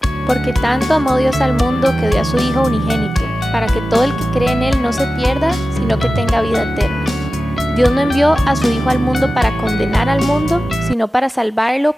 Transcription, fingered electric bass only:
\new Staff \with { instrumentName = "Fingered electric bass" } { \clef bass \time 6/8 \key d \major \tempo 4. = 77 d,4 d,4 d,8 d,8 | e,8 e,8 d,2 | a,,4 a,,4 a,,8 a,,8 | d,8 d,8 cis,2 |
d,4 d,4 d,8 d,8 | e,8 e,8 d,2 | a,,4 a,,4 a,,8 a,,8 | }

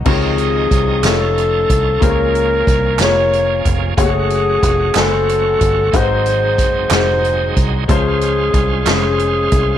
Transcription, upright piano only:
<<
  \new Staff \with { instrumentName = "Upright piano" } { \time 6/8 \key des \major \tempo 4. = 61 <c ees' f' des''>4 r8 <aes a ees' f' des''>4 r8 | <bes f' aes' c'' des''>4 r8 <bes f' aes' des''>4 r8 | <aes a ges' aes' des''>4 r8 <a ges' c'' aes''>4 r8 | <aes ees' ges' ces'' c''>4 r8 <aes ees' ges' aes'>4 r8 |
<aes des' f' c''>4 r8 <aes des' f' c''>4 r8 | }
  \new Staff \with { instrumentName = "Upright piano" } { \clef bass \time 6/8 \key des \major ees4. r4. | des'4. r4. | r2. | aes,4. r4. |
f4. r4. | }
>>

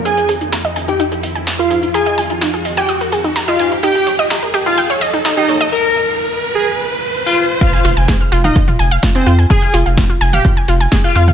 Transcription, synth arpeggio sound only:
\new Staff \with { instrumentName = "Synth arpeggio sound" } { \time 4/4 \key f \minor \tempo 4 = 127 ees'''16 bes'16 aes'16 ees'16 bes''16 ees''16 aes''16 ees'16 ees'16 aes'16 ees''16 aes''16 ees'''16 bes'16 aes'16 ees'16 | bes''16 ees''16 aes''16 ees'16 ees'16 aes'16 ees''16 aes''16 ees'''16 bes'16 aes'16 ees'16 bes''16 ees''16 aes''16 ees'16 | ees'16 g'16 des''16 ees''16 bes''16 bes'16 g'16 ees'16 g''16 des''16 ees''16 ees'16 ees'16 g'16 des''16 ees''16 | r1 |
<f' f''>16 <aes'' aes'''>16 <f' f''>16 <aes'' aes'''>16 <aes' aes''>16 f'''16 <f' f''>16 <f'' f'''>16 <f' f''>16 <f' f''>16 <aes'' aes'''>16 <f'' f'''>16 <f' f''>16 <aes'' aes'''>16 <f' f''>16 <aes'' aes'''>16 | <aes' aes''>16 f'''16 <f' f''>16 <f'' f'''>16 <f' f''>16 <f' f''>16 <aes'' aes'''>16 <f'' f'''>16 <f' f''>16 <aes'' aes'''>16 <f' f''>16 <aes'' aes'''>16 <aes' aes''>16 f'''16 <f' f''>16 <f'' f'''>16 | }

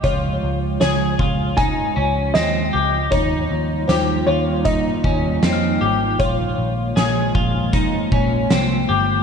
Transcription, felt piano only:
\new Staff \with { instrumentName = "Felt piano" } { \time 4/4 \key ees \mixolydian \tempo 4 = 78 des''4 des''4 aes''4 ees''4 | des''4 c''8 des''8 ees''2 | des''2. r4 | }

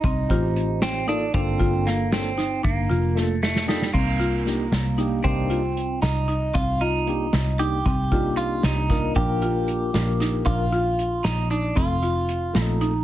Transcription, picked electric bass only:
\new Staff \with { instrumentName = "Picked electric bass" } { \clef bass \time 5/8 \key c \dorian \tempo 4 = 115 c,8 a,,2 | g,,8 g,,2 | g,,8 f,,2 | c,4. c,4 |
c,4. c,4 | c,4. c,4 | c,4. c,4 | bes,,4. bes,,4 |
bes,,4. bes,,4 | f,,4. bes,,4 | }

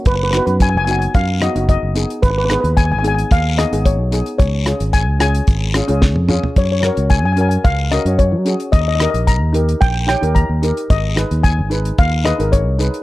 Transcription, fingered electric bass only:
\new Staff \with { instrumentName = "Fingered electric bass" } { \clef bass \time 4/4 \key gis \dorian \tempo 4 = 111 fis,,8. fis,8 fis,,8. fis,8. fis,,8 fis,,8 r16 | gis,,8. dis,8 gis,,8. dis,8. gis,,8 b,,8 r16 | cis,8. gis,,8 cis,8. gis,,8. cis,8 eis,8 r16 | fis,8. cis,8 fis,8. cis,8. fis,8 fis8 r16 |
dis,8. ais,,8 dis,8. ais,,8. dis,8 dis,8 r16 | gis,,8. dis,8 gis,,8. dis,8. gis,,8 bis,,8 r16 | }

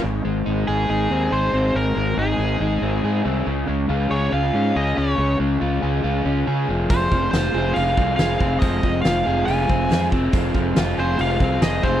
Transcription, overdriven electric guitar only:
\new Staff \with { instrumentName = "Overdriven electric guitar" } { \time 4/4 \key aes \mixolydian \tempo 4 = 140 aes,8 aes8 ees'8 aes'8 ees'8 c'8 aes'8 c'8 | aes,8 aes8 ees'8 aes'8 ees'8 c'8 aes'8 c'8 | des8 aes8 f'8 aes'8 f'8 des'8 aes'8 des'8 | des8 aes8 f'8 aes'8 f'8 des'8 aes'8 f8 |
f8 f8 f'8 aes'8 f'8 c'8 aes'8 c'8 | f8 f8 f'8 aes'8 f'8 c'8 aes'8 c'8 | f8 f8 f'8 aes'8 f'8 c'8 aes'8 c'8 | }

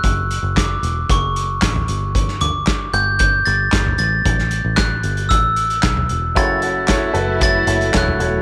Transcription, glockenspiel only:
\new Staff \with { instrumentName = "Glockenspiel" } { \time 4/4 \key a \mixolydian \tempo 4 = 114 fis'''4 d'''4 cis'''4. r8 | r8 d'''4 g'''8 g'''8 a'''4 a'''8~ | a'''4 fis'''4 e'''4. r8 | a'''2 a'''4 fis'''4 | }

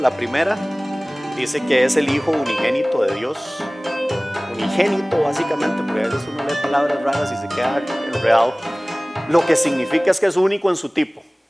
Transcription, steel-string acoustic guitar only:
\new Staff \with { instrumentName = "Steel-string acoustic guitar" } { \time 4/4 \tempo 4 = 118 g,4 <g b d'>4 d4 <g b d'>4 | aes,4 <aes c' ees'>4 ees4 <aes c' ees'>4 | g,4 <g b d'>4 d4 <g b d'>4 | c4 <c' d' ees'>4 g,4 <c' d' ees'>4 |
aes,4 <aes c' ees'>4 ees4 <aes c' ees'>4 | }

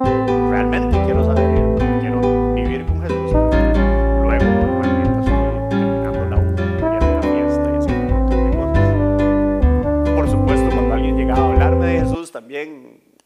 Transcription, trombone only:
\new Staff \with { instrumentName = "Trombone" } { \time 4/4 \key a \minor \tempo 4 = 138 c'8 b4. g8 a4. | b8 b2 r4 dis'8~ | dis'8 cis'4. bes8 bis4. | cis'8 cis'2 r4 e'8~ |
e'8 d'4. b8 c'4 e'8~ | e'8 d'4. b8 d'4 c'8~ | c'8 b8 c'2. | }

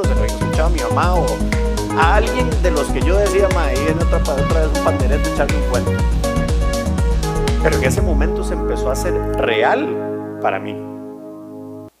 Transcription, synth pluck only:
\new Staff \with { instrumentName = "Synth pluck" } { \time 4/4 \key gis \minor \tempo 4 = 121 gis16 gis16 dis'16 dis'16 ais16 dis'16 dis'16 b16 gis16 gis16 dis'16 gis16 gis16 gis16 dis'16 dis'16 | cis'16 fis'16 gis'16 dis'16 b16 b16 fis'16 b16 b16 b16 fis'16 fis'16 cis'16 fis'16 gis'16 dis'16 | fis16 fis16 cis'16 fis16 fis16 fis16 cis'16 cis'16 gis16 cis'16 dis'16 ais16 fis16 fis16 cis'16 fis16 | dis16 dis16 ais16 ais16 dis16 ais16 ais16 fis16 dis16 dis16 dis16 dis16 ais16 dis16 dis16 ais,16 |
gis8 r2. r8 | r1 | }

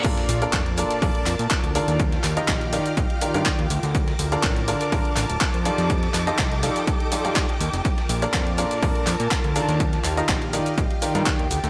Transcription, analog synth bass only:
\new Staff \with { instrumentName = "Analog synth bass" } { \clef bass \time 4/4 \key bes \major \tempo 4 = 123 r8 bes,,16 r16 f,8. r16 f,16 r16 f,16 bes,16 r16 d,16 r16 ees,16~ | ees,8 ees,16 r16 bes,,8. r16 bes,,16 r8 g,16 r16 ees,16 d,16 d,16~ | d,8 d,16 r16 a,,8. r16 a,,16 r16 a,,16 d,,16 r16 f,16 r16 f,16~ | f,8 f,16 r16 c,8. r4. r16 ees,16 f,,16 |
r8 bes,,16 r16 f,8. r16 f,16 r16 f,16 bes,16 r16 d,16 r16 ees,16~ | ees,8 ees,16 r16 bes,,8. r16 bes,,16 r8 g,16 r16 ees,16 d,16 d,16 | }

